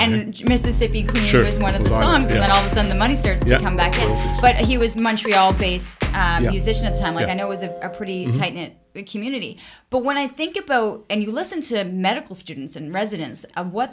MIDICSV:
0, 0, Header, 1, 4, 480
1, 0, Start_track
1, 0, Tempo, 346821
1, 650, Time_signature, 4, 2, 24, 8
1, 14921, End_track
2, 0, Start_track
2, 0, Title_t, "Analog synth pad"
2, 0, Program_c, 0, 89
2, 647, Note_on_c, 0, 68, 99
2, 1055, Note_on_c, 0, 72, 94
2, 2183, Note_on_c, 0, 77, 93
2, 4490, Note_off_c, 0, 72, 0
2, 4497, Note_on_c, 0, 66, 84
2, 4869, Note_on_c, 0, 73, 79
2, 4982, Note_on_c, 0, 82, 93
2, 5129, Note_on_c, 0, 80, 90
2, 5263, Note_off_c, 0, 68, 0
2, 5267, Note_off_c, 0, 77, 0
2, 6409, Note_off_c, 0, 73, 0
2, 6409, Note_off_c, 0, 80, 0
2, 6410, Note_off_c, 0, 82, 0
2, 6414, Note_off_c, 0, 66, 0
2, 8332, Note_on_c, 0, 68, 82
2, 8416, Note_on_c, 0, 72, 85
2, 8484, Note_on_c, 0, 77, 84
2, 13221, Note_off_c, 0, 77, 0
2, 13223, Note_off_c, 0, 68, 0
2, 13224, Note_off_c, 0, 72, 0
2, 14921, End_track
3, 0, Start_track
3, 0, Title_t, "Sub bass"
3, 0, Program_c, 1, 38
3, 650, Note_on_c, 1, 29, 100
3, 1357, Note_off_c, 1, 29, 0
3, 1366, Note_on_c, 1, 29, 102
3, 2555, Note_off_c, 1, 29, 0
3, 2571, Note_on_c, 1, 29, 102
3, 3278, Note_off_c, 1, 29, 0
3, 3289, Note_on_c, 1, 29, 100
3, 4476, Note_off_c, 1, 29, 0
3, 4492, Note_on_c, 1, 30, 102
3, 5198, Note_off_c, 1, 30, 0
3, 5209, Note_on_c, 1, 30, 102
3, 6396, Note_off_c, 1, 30, 0
3, 8332, Note_on_c, 1, 29, 101
3, 9716, Note_off_c, 1, 29, 0
3, 14921, End_track
4, 0, Start_track
4, 0, Title_t, "Drums"
4, 650, Note_on_c, 9, 36, 119
4, 651, Note_on_c, 9, 42, 78
4, 786, Note_off_c, 9, 42, 0
4, 786, Note_on_c, 9, 42, 39
4, 788, Note_off_c, 9, 36, 0
4, 890, Note_on_c, 9, 36, 105
4, 892, Note_on_c, 9, 37, 37
4, 925, Note_off_c, 9, 42, 0
4, 1028, Note_off_c, 9, 36, 0
4, 1030, Note_off_c, 9, 37, 0
4, 1134, Note_on_c, 9, 42, 70
4, 1272, Note_off_c, 9, 42, 0
4, 1505, Note_on_c, 9, 37, 80
4, 1611, Note_on_c, 9, 39, 120
4, 1611, Note_on_c, 9, 42, 85
4, 1643, Note_off_c, 9, 37, 0
4, 1745, Note_off_c, 9, 42, 0
4, 1745, Note_on_c, 9, 42, 39
4, 1749, Note_off_c, 9, 39, 0
4, 1883, Note_off_c, 9, 42, 0
4, 2090, Note_on_c, 9, 42, 67
4, 2224, Note_on_c, 9, 37, 54
4, 2228, Note_off_c, 9, 42, 0
4, 2331, Note_on_c, 9, 36, 61
4, 2362, Note_off_c, 9, 37, 0
4, 2469, Note_off_c, 9, 36, 0
4, 2569, Note_on_c, 9, 42, 79
4, 2571, Note_on_c, 9, 36, 121
4, 2704, Note_off_c, 9, 42, 0
4, 2704, Note_on_c, 9, 42, 39
4, 2709, Note_off_c, 9, 36, 0
4, 2843, Note_off_c, 9, 42, 0
4, 3048, Note_on_c, 9, 42, 69
4, 3186, Note_off_c, 9, 42, 0
4, 3186, Note_on_c, 9, 39, 38
4, 3324, Note_off_c, 9, 39, 0
4, 3427, Note_on_c, 9, 37, 79
4, 3530, Note_on_c, 9, 39, 123
4, 3530, Note_on_c, 9, 42, 86
4, 3566, Note_off_c, 9, 37, 0
4, 3666, Note_off_c, 9, 42, 0
4, 3666, Note_on_c, 9, 42, 39
4, 3668, Note_off_c, 9, 39, 0
4, 3771, Note_on_c, 9, 36, 106
4, 3804, Note_off_c, 9, 42, 0
4, 3909, Note_off_c, 9, 36, 0
4, 4010, Note_on_c, 9, 42, 69
4, 4149, Note_off_c, 9, 42, 0
4, 4490, Note_on_c, 9, 36, 123
4, 4491, Note_on_c, 9, 42, 79
4, 4627, Note_off_c, 9, 42, 0
4, 4627, Note_on_c, 9, 42, 38
4, 4629, Note_off_c, 9, 36, 0
4, 4730, Note_on_c, 9, 36, 109
4, 4733, Note_on_c, 9, 37, 36
4, 4766, Note_off_c, 9, 42, 0
4, 4869, Note_off_c, 9, 36, 0
4, 4872, Note_off_c, 9, 37, 0
4, 4969, Note_on_c, 9, 42, 68
4, 5108, Note_off_c, 9, 42, 0
4, 5280, Note_on_c, 9, 37, 80
4, 5419, Note_off_c, 9, 37, 0
4, 5452, Note_on_c, 9, 39, 126
4, 5452, Note_on_c, 9, 42, 82
4, 5588, Note_off_c, 9, 42, 0
4, 5588, Note_on_c, 9, 42, 38
4, 5590, Note_off_c, 9, 39, 0
4, 5727, Note_off_c, 9, 42, 0
4, 5934, Note_on_c, 9, 42, 65
4, 6069, Note_on_c, 9, 37, 52
4, 6072, Note_off_c, 9, 42, 0
4, 6170, Note_on_c, 9, 36, 64
4, 6208, Note_off_c, 9, 37, 0
4, 6309, Note_off_c, 9, 36, 0
4, 6411, Note_on_c, 9, 36, 120
4, 6413, Note_on_c, 9, 42, 76
4, 6548, Note_off_c, 9, 42, 0
4, 6548, Note_on_c, 9, 42, 37
4, 6549, Note_off_c, 9, 36, 0
4, 6652, Note_on_c, 9, 37, 36
4, 6687, Note_off_c, 9, 42, 0
4, 6791, Note_off_c, 9, 37, 0
4, 6895, Note_on_c, 9, 42, 64
4, 7029, Note_on_c, 9, 39, 39
4, 7034, Note_off_c, 9, 42, 0
4, 7167, Note_off_c, 9, 39, 0
4, 7268, Note_on_c, 9, 37, 73
4, 7372, Note_on_c, 9, 39, 121
4, 7372, Note_on_c, 9, 42, 78
4, 7407, Note_off_c, 9, 37, 0
4, 7508, Note_off_c, 9, 42, 0
4, 7508, Note_on_c, 9, 42, 37
4, 7511, Note_off_c, 9, 39, 0
4, 7612, Note_on_c, 9, 36, 106
4, 7646, Note_off_c, 9, 42, 0
4, 7747, Note_off_c, 9, 36, 0
4, 7747, Note_on_c, 9, 36, 65
4, 7851, Note_on_c, 9, 42, 63
4, 7886, Note_off_c, 9, 36, 0
4, 7989, Note_off_c, 9, 42, 0
4, 8333, Note_on_c, 9, 36, 104
4, 8333, Note_on_c, 9, 38, 103
4, 8333, Note_on_c, 9, 39, 89
4, 8471, Note_off_c, 9, 36, 0
4, 8472, Note_off_c, 9, 38, 0
4, 8472, Note_off_c, 9, 39, 0
4, 14921, End_track
0, 0, End_of_file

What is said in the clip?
And Mississippi Queen Sure. was one of Was the songs, and then all of a sudden the money starts to come back in. royalties. But he was Montreal-based Yeah. musician at the time. Like Yeah. Mm-hmm. I know it was a, a pretty tight knit community. But when I think about and you listen to medical students and residents of what